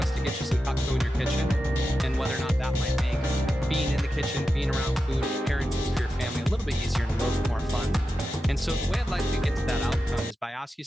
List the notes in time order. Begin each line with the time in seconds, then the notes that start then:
Already playing: D#3 G3 A#3 D4
0.02 A#4, kick, clap, closed hi-hat, high conga
0.15 C2, closed hi-hat
0.26 open hi-hat, low conga
0.40 closed hi-hat, high conga
0.51 C2 G4, kick, closed hi-hat
0.65 closed hi-hat
0.77 open hi-hat, high conga
0.90 C2, closed hi-hat
1.00 kick, clap, closed hi-hat
1.14 C2, closed hi-hat, high conga
1.25 D#3 G3 A#3 D4, open hi-hat
1.38 closed hi-hat
1.49 C2 D#3 G3 A#3 D4 A#4, kick, closed hi-hat, low conga
1.64 closed hi-hat, high conga
1.76 open hi-hat
1.89 C2, closed hi-hat
2.00 A#4, kick, clap, closed hi-hat, high conga
2.13 C2, closed hi-hat
2.25 open hi-hat, low conga
2.38 closed hi-hat, high conga
2.49 C2 C5, kick, closed hi-hat
2.63 closed hi-hat
2.73 open hi-hat, high conga
2.87 C2, closed hi-hat
2.99 D5, kick, clap, closed hi-hat
3.12 C2, closed hi-hat, high conga
3.22 D#3 G3 A#3 D4, open hi-hat
3.38 closed hi-hat
3.47 C2 D#3 G3 A#3 D4 C5, kick, closed hi-hat, low conga
3.62 closed hi-hat, high conga
3.73 open hi-hat
3.87 C2, closed hi-hat
3.98 A#4, kick, clap, closed hi-hat, high conga
4.11 C2, closed hi-hat
4.23 open hi-hat, low conga
4.36 closed hi-hat, high conga
4.48 C2 A#4, kick, closed hi-hat
4.62 closed hi-hat
4.73 open hi-hat, high conga
4.86 C2, closed hi-hat
4.97 kick, clap, closed hi-hat
5.11 C2, closed hi-hat, high conga
5.22 G#3 C4 D#4 G4, open hi-hat
5.35 closed hi-hat
5.46 F1 G#3 C4 D#4 G4, kick, closed hi-hat, low conga, cabasa
5.60 closed hi-hat, high conga
5.72 open hi-hat, cabasa
5.85 F1, closed hi-hat, cabasa
5.96 kick, clap, closed hi-hat, high conga, cabasa
6.10 F1, closed hi-hat, cabasa
6.21 open hi-hat, low conga, cabasa
6.35 closed hi-hat, high conga, cabasa
6.46 F1, kick, closed hi-hat, cabasa
6.59 closed hi-hat
6.71 open hi-hat, high conga, cabasa
6.84 F1, closed hi-hat, cabasa
6.95 kick, clap, closed hi-hat, cabasa
7.09 F1, closed hi-hat, high conga
7.19 G#3 C4 D#4 G4, open hi-hat, cabasa
7.34 closed hi-hat, cabasa
7.44 G#3 C4 D#4 G4, kick, closed hi-hat, low conga, cabasa
7.59 closed hi-hat, high conga
7.69 open hi-hat, cabasa
7.83 F1, closed hi-hat, cabasa
7.94 kick, clap, closed hi-hat, high conga, cabasa
8.08 F1, closed hi-hat, cabasa
8.19 open hi-hat, low conga, cabasa
8.33 closed hi-hat, high conga, cabasa
8.44 F1, kick, closed hi-hat, cabasa
8.58 closed hi-hat
8.69 open hi-hat, high conga, cabasa
8.82 F1, closed hi-hat, cabasa
8.94 kick, clap, closed hi-hat, cabasa
9.07 F1, closed hi-hat, high conga
9.18 G#3 C4 D#4 G4, open hi-hat, cabasa
9.32 closed hi-hat, cabasa
9.42 F1 G#3 C4 D#4 G4 A#4, kick, closed hi-hat, low conga, cabasa
9.57 closed hi-hat, high conga
9.68 open hi-hat, cabasa
9.82 F1, closed hi-hat, cabasa
9.93 A#4, kick, clap, closed hi-hat, high conga, cabasa
10.06 F1, closed hi-hat, cabasa
10.17 open hi-hat, low conga, cabasa